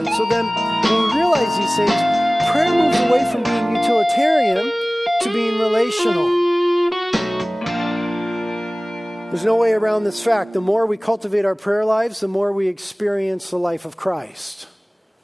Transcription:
0.00 0.20 G#3 medium
0.00 0.20 A#3 medium
0.00 0.20 E4 medium
0.00 1.33 E4 medium
0.00 1.33 F#4 medium
0.00 1.33 A#4 medium
0.04 0.16 F#1 medium
0.04 0.82 A#5 medium
0.04 closed hi-hat medium
0.30 0.66 A#1 medium
0.30 kick loud
0.30 closed hi-hat medium
0.56 1.28 G#3 medium
0.56 1.28 A#3 medium
0.56 1.28 E4 medium
0.56 closed hi-hat medium
0.70 0.94 A#1 medium
0.82 0.99 F#2 medium
0.82 0.99 E3 medium
0.82 0.99 A#3 medium
0.82 1.00 C#4 medium
0.82 1.10 C#6 medium
0.82 snare loud
0.82 closed hi-hat medium
0.82 tambourine loud
1.09 1.21 C#2 medium
1.09 1.87 A#5 medium
1.09 closed hi-hat medium
1.23 muted fingered electric bass stroke soft
1.34 1.71 F1 loud
1.34 3.43 A3 medium
1.34 2.30 A3 medium
1.34 2.30 C4 medium
1.34 3.43 D#4 medium
1.34 2.30 D#4 medium
1.34 3.85 F4 medium
1.34 kick loud
1.34 closed hi-hat medium
1.61 closed hi-hat medium
1.75 2.10 A1 medium
1.87 2.03 F2 medium
1.87 2.04 D#3 medium
1.87 2.04 A3 medium
1.87 2.04 C4 medium
1.87 3.43 F5 medium
1.87 snare loud
1.87 closed hi-hat medium
1.87 tambourine loud
2.13 2.26 F1 medium
2.13 closed hi-hat medium
2.40 2.76 A1 medium
2.40 kick medium
2.40 closed hi-hat medium
2.66 3.38 A3 medium
2.66 3.38 C4 medium
2.66 3.38 F4 medium
2.66 closed hi-hat medium
2.80 3.04 A1 loud
2.92 3.08 F2 medium
2.92 3.09 D#3 medium
2.92 3.09 A3 medium
2.92 3.10 C4 loud
2.92 snare loud
2.92 closed hi-hat medium
2.92 tambourine loud
3.19 3.31 C2 medium
3.19 closed hi-hat medium
3.32 muted fingered electric bass stroke soft
3.45 3.81 A#1 loud
3.45 3.87 A#3 medium
3.45 3.87 D4 medium
3.45 3.88 D4 medium
3.45 3.87 F4 loud
3.45 3.88 A#4 medium
3.45 kick loud
3.45 closed hi-hat medium
3.45 crash medium
3.75 4.50 F5 loud
4.56 5.04 A#4 medium
5.06 5.18 F5 medium
5.21 5.95 G#4 loud
5.99 6.87 F4 medium
6.92 7.41 F#4 loud
7.13 7.37 B1 loud
7.13 7.29 B2 medium
7.13 7.30 F#3 medium
7.13 7.61 A3 medium
7.13 7.30 A3 medium
7.13 7.61 C#4 medium
7.13 7.61 D#4 medium
7.13 7.66 D#4 medium
7.13 7.31 D#4 medium
7.13 7.66 A4 medium
7.13 7.66 B4 medium
7.13 kick medium
7.13 snare loud
7.13 closed hi-hat medium
7.13 tambourine loud
7.40 7.52 F#2 medium
7.40 kick medium
7.40 closed hi-hat medium
7.55 muted fingered electric bass stroke soft
7.61 11.11 A#2 medium
7.61 10.64 A#3 medium
7.61 10.65 D4 medium
7.65 10.66 A#1 loud
7.65 11.19 F3 medium
7.65 10.66 D4 medium
7.65 10.65 F4 medium
7.65 10.68 F4 medium
7.65 10.65 A#4 medium
7.65 kick loud
7.65 crash medium
7.74 11.24 A#3 medium
7.80 11.30 D4 medium

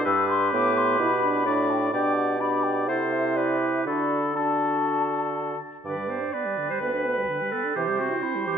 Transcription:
0.00 0.55 D4 medium
0.05 0.52 G2 medium
0.05 1.43 G4 medium
0.05 1.43 B4 medium
0.05 0.28 E6 medium
0.30 0.52 C6 medium
0.53 0.99 A2 medium
0.53 0.99 B3 medium
0.53 0.79 D6 medium
0.78 1.02 C6 medium
0.99 1.48 B2 medium
0.99 1.10 E4 medium
0.99 1.72 B5 medium
1.23 1.46 D4 medium
1.46 1.93 A2 medium
1.46 1.92 D4 medium
1.46 1.92 F#4 medium
1.46 1.92 D5 medium
1.70 1.93 G5 medium
1.93 2.90 B2 medium
1.93 2.37 D4 medium
1.93 2.37 G4 medium
1.93 2.37 D5 medium
1.93 2.16 G5 medium
2.17 2.42 F#5 medium
2.40 2.90 D4 medium
2.40 2.90 G4 medium
2.40 2.87 D5 soft
2.40 2.65 B5 medium
2.63 2.89 G5 medium
2.87 3.86 C3 medium
2.87 3.88 E4 medium
2.87 3.37 A4 medium
2.87 3.38 C5 medium
2.87 3.14 F#5 medium
3.12 3.38 E5 medium
3.36 3.87 G4 soft
3.36 3.86 B4 medium
3.36 3.60 D5 medium
3.61 3.85 E5 medium
3.85 5.56 D3 soft
3.85 4.35 D4 medium
3.85 4.21 F#4 soft
3.85 4.35 A4 soft
3.85 4.37 B5 medium
4.36 5.57 D4 medium
4.36 5.57 F#4 medium
4.36 5.57 A4 soft
4.36 5.60 A5 medium
5.85 6.25 G2 soft
5.85 5.99 D3 soft
5.85 6.11 B4 soft
5.85 6.35 D5 soft
5.85 8.58 G5 soft
5.97 6.11 G3 soft
6.09 6.22 B3 soft
6.09 6.34 C5 soft
6.21 6.36 D4 soft
6.33 6.47 B3 soft
6.33 7.75 B4 soft
6.33 6.69 D5 medium
6.46 6.60 G3 soft
6.58 6.72 D3 soft
6.70 6.82 G3 soft
6.70 6.80 C5 medium
6.81 7.21 D2 soft
6.81 6.95 B3 soft
6.81 7.53 B4 medium
6.94 7.07 D4 soft
7.06 7.19 B3 soft
7.18 7.30 G3 soft
7.29 7.43 D3 soft
7.41 7.55 G3 soft
7.52 7.66 B3 soft
7.52 7.77 A4 medium
7.65 7.76 D4 soft
7.75 8.16 C3 soft
7.75 7.90 E3 soft
7.75 8.01 G4 medium
7.75 8.58 C5 medium
7.88 8.01 G3 soft
8.00 8.13 C4 soft
8.00 8.24 F#4 medium
8.12 8.25 E4 soft
8.23 8.37 C4 soft
8.23 8.46 E4 medium
8.36 8.49 G3 soft
8.47 8.58 E3 soft
8.47 8.57 G4 medium

